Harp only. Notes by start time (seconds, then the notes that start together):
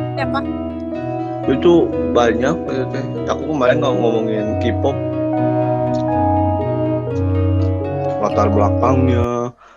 Already playing: B3 C#4 D#4
0.21 B3
0.45 D#4
0.70 E4
0.95 F#4
1.19 E4
1.43 D#4
1.69 C#4
1.93 B3
2.18 C#4
2.43 B3
2.68 B3
2.93 D#4
3.17 E4
3.42 E4
3.66 B3
3.90 D#4
4.15 E4
4.39 F#4
4.63 E4
4.88 D#4
5.13 C#4
5.37 B3
5.62 C#4
5.87 B3
6.12 B3
6.36 D#4
6.61 D#4
6.85 D#4
7.10 C#4
7.35 D#4
7.59 E4
7.84 F#4
8.09 E4
8.33 D#4
8.58 C#4
8.82 C#4
9.07 D#4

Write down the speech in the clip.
Siapa? Itu banyak gitu teh. Aku kemarin ngom- ngomongin K-pop. Latar belakangnya